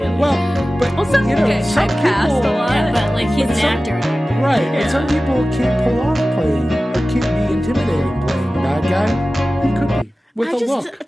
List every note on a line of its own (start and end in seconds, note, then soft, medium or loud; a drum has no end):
0.00 0.25 F2 medium
0.00 0.30 F4 medium
0.00 1.09 F#4 medium
0.00 1.09 C#5 medium
0.00 3.46 F5 medium
0.00 3.46 A#5 medium
0.06 0.29 A#3 soft
0.06 0.30 C#4 medium
0.30 0.59 F#2 loud
0.30 0.56 F#3 medium
0.30 0.57 A#3 medium
0.30 0.56 C#4 medium
0.30 0.54 F4 medium
0.55 0.78 F#1 medium
0.55 0.82 A#3 medium
0.55 0.83 C#4 medium
0.55 0.83 F4 medium
0.55 clap medium
0.82 1.05 F#1 loud
0.82 1.09 F#3 medium
0.82 1.10 A#3 medium
0.82 1.10 C#4 medium
0.82 1.08 F4 medium
0.82 clap medium
1.09 1.32 A#1 loud
1.09 1.35 G#3 soft
1.09 1.35 D4 soft
1.09 1.36 F4 medium
1.09 3.47 G#4 medium
1.09 3.47 D5 medium
1.34 1.69 A#1 loud
1.34 1.62 A#2 medium
1.34 1.62 F3 medium
1.34 1.63 G#3 medium
1.34 1.63 D4 loud
1.34 1.61 F4 medium
1.62 1.88 G#3 soft
1.62 1.89 D4 medium
1.62 1.89 F4 medium
1.77 1.87 A#1 loud
1.88 2.11 A#2 loud
1.88 2.15 F3 medium
1.88 2.16 G#3 medium
1.88 2.15 D4 medium
1.88 2.14 F4 medium
1.88 clap medium
2.15 2.48 D2 medium
2.15 2.41 G#3 soft
2.15 2.42 D4 soft
2.15 2.42 F4 medium
2.41 2.69 A#2 medium
2.41 2.69 F3 medium
2.41 2.69 G#3 medium
2.41 2.67 D4 medium
2.41 2.66 F4 medium
2.67 2.91 A#1 medium
2.67 2.94 G#3 soft
2.67 2.95 D4 medium
2.67 2.95 F4 medium
2.67 clap medium
2.94 3.17 G#1 medium
2.94 3.21 F3 medium
2.94 3.22 G#3 medium
2.94 3.21 D4 medium
2.94 3.20 F4 medium
2.94 clap medium
3.21 3.44 D2 medium
3.21 3.48 G#3 soft
3.21 3.49 D4 medium
3.21 3.48 F4 medium
3.47 3.82 D#2 loud
3.47 3.75 D#3 medium
3.47 3.76 A#3 medium
3.47 3.75 C#4 loud
3.47 5.34 F#4 medium
3.47 3.74 F#4 loud
3.47 5.33 C#5 medium
3.47 7.71 D#5 medium
3.47 10.03 A#5 loud
3.75 4.01 A#3 soft
3.75 4.03 C#4 medium
3.75 4.02 F#4 medium
3.90 4.00 A#2 medium
4.01 4.29 D#3 medium
4.01 4.25 D#3 loud
4.01 4.29 A#3 medium
4.01 4.29 C#4 medium
4.01 4.27 F#4 medium
4.01 clap medium
4.28 4.51 A#2 loud
4.28 4.55 A#3 soft
4.28 4.56 C#4 medium
4.28 4.55 F#4 medium
4.55 4.82 D#3 medium
4.55 4.78 D#3 loud
4.55 4.83 A#3 medium
4.55 4.83 C#4 medium
4.55 4.80 F#4 medium
4.81 5.04 D#2 medium
4.81 5.09 A#3 medium
4.81 5.10 C#4 medium
4.81 5.09 F#4 medium
4.81 clap medium
5.09 5.31 D#2 medium
5.09 5.36 D#3 medium
5.09 5.36 A#3 medium
5.09 5.36 C#4 medium
5.09 5.34 F#4 medium
5.09 clap medium
5.35 5.57 B1 loud
5.35 5.61 A#3 medium
5.35 5.62 D#4 medium
5.35 5.62 F#4 medium
5.35 9.58 F#4 medium
5.35 7.73 B4 medium
5.61 5.95 B1 medium
5.61 5.89 B2 medium
5.61 5.89 F#3 medium
5.61 5.89 A#3 medium
5.61 5.88 D#4 loud
5.61 5.86 F#4 medium
5.88 6.16 D#4 soft
5.88 6.15 F#4 medium
5.92 6.15 A#3 medium
6.03 6.14 B1 medium
6.15 6.38 B2 loud
6.15 6.42 F#3 medium
6.15 6.43 A#3 medium
6.15 6.41 D#4 medium
6.15 6.40 F#4 medium
6.15 clap medium
6.41 6.75 D#2 medium
6.41 6.69 A#3 soft
6.41 6.69 D#4 medium
6.41 6.68 F#4 medium
6.69 6.96 B2 medium
6.69 6.96 F#3 medium
6.69 6.96 A#3 medium
6.69 6.95 D#4 medium
6.69 6.93 F#4 medium
6.94 7.17 B1 loud
6.94 7.22 A#3 medium
6.94 7.22 D#4 medium
6.94 7.22 F#4 medium
6.94 clap medium
7.21 7.49 A#1 medium
7.21 7.48 F#3 medium
7.21 7.49 A#3 medium
7.21 7.47 D#4 medium
7.21 7.46 F#4 medium
7.21 clap medium
7.47 7.70 F1 medium
7.47 7.74 A#3 soft
7.47 7.75 D#4 medium
7.47 7.74 F#4 medium
7.74 8.08 F#1 loud
7.74 8.01 F#3 medium
7.74 8.02 A#3 medium
7.74 8.02 C#4 medium
7.74 8.00 F4 medium
7.74 9.59 C#5 medium
7.74 10.03 F5 medium
8.01 8.27 A#3 soft
8.01 8.29 C#4 soft
8.01 8.28 F4 medium
8.16 8.30 C#2 medium
8.28 8.50 F#2 medium
8.28 8.55 F#3 medium
8.28 8.55 A#3 medium
8.28 8.55 C#4 medium
8.28 8.53 F4 medium
8.28 clap medium
8.54 8.76 F2 medium
8.54 8.83 C#4 medium
8.54 8.81 F4 medium
8.58 8.81 A#3 medium
8.82 9.11 F#2 loud
8.82 9.09 F#3 medium
8.82 9.09 A#3 medium
8.82 9.09 C#4 medium
8.82 9.07 F4 medium
9.08 9.30 F#1 medium
9.08 9.35 A#3 soft
9.08 9.36 C#4 medium
9.08 9.35 F4 medium
9.08 clap medium
9.35 9.57 F#1 loud
9.35 9.62 F#3 medium
9.35 9.63 A#3 medium
9.35 9.63 C#4 medium
9.35 9.61 F4 medium
9.35 clap medium
9.62 9.84 A#1 loud
9.62 9.88 G#3 soft
9.62 9.89 D4 soft
9.62 9.89 F4 medium
9.88 10.03 A#1 loud
9.88 10.03 A#2 medium
9.88 10.03 F3 medium
9.88 10.03 G#3 medium
9.88 10.03 D4 medium
9.88 10.03 F4 medium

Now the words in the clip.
well, but Well, some you know, get some people, a lot. Yeah, but like he's But an some- actor, actor. Right, but some people can't pull off playing or can't be intimidating playing a bad guy. He could be with I a just look.